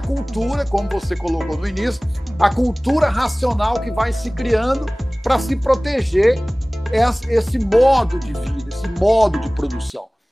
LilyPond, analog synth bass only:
\new Staff \with { instrumentName = "Analog synth bass" } { \clef bass \time 4/4 \key d \minor \tempo 4 = 121 a,,2 a,,8 c,4. | d,2~ d,8 d,4 a,,8~ | a,,2 a,,8 c,4. | d,2~ d,8 d,4 a,,8~ |
a,,2 a,,8 c,4. | }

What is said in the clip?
cultura, como você colocou no início, a cultura racional que vai se criando para se proteger esse modo de vida, esse modo de produção.